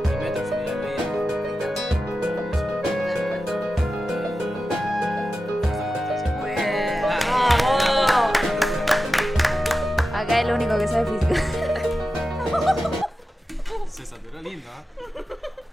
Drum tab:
HH |x-x-x-x-x-x-|x-x-x-x-x-x-|x-x-x-x-x-x-|x-x-x-x-x-x-|
SD |------o-----|------o-----|------o-----|------o-----|
BD |o-----------|o---o-------|o-----------|o---o-------|

HH |x-x-x-x-x-x-|x-x-x-x-x-x-|x-x-x-------|
SD |------o-----|------o-----|------o-oooo|
BD |o-----------|o---o-------|o-----------|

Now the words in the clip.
Y metro es unidad de medida. Distancia. Bueno, eso. ¿Y entonces momento? Eh, mo- no, no, no, fuerza por distancia. Muy bien. Ah, Una locura, pero, ¿no? Acá es lo único que sabe física. Se saturó lindo, ¿eh?